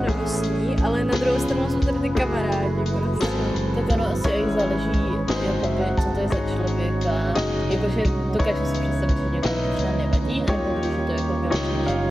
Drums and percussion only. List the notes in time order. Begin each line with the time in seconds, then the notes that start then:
0.09 kick, closed hi-hat
0.43 closed hi-hat
0.78 kick, closed hi-hat
1.12 snare, closed hi-hat
1.48 closed hi-hat
1.82 kick, closed hi-hat
2.17 kick, closed hi-hat
2.52 closed hi-hat
2.86 closed hi-hat
3.21 snare, closed hi-hat
3.56 closed hi-hat
3.90 kick, closed hi-hat
4.24 kick, closed hi-hat
4.59 closed hi-hat
4.94 kick, closed hi-hat
5.28 snare, closed hi-hat
5.64 closed hi-hat
5.97 kick, closed hi-hat
6.32 kick, closed hi-hat
6.67 closed hi-hat
7.01 closed hi-hat
7.35 snare, closed hi-hat
7.71 closed hi-hat
8.05 kick, closed hi-hat
8.40 kick, closed hi-hat
8.74 closed hi-hat
9.09 kick, closed hi-hat
9.43 snare, closed hi-hat
9.79 closed hi-hat
10.13 kick, closed hi-hat
10.48 kick, closed hi-hat
10.83 closed hi-hat
11.18 closed hi-hat
11.52 snare, closed hi-hat
11.88 closed hi-hat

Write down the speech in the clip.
nebo mm-hmm. s ní, ale na druhou stranu jsou tady ty kamarádi prostě. Jo, jo. Tak ono asi i záleží, jakoby, co to je za člověka, Jakože dokážu si představit, že někomu to třeba nevadí, anebo když je to jako vyloženě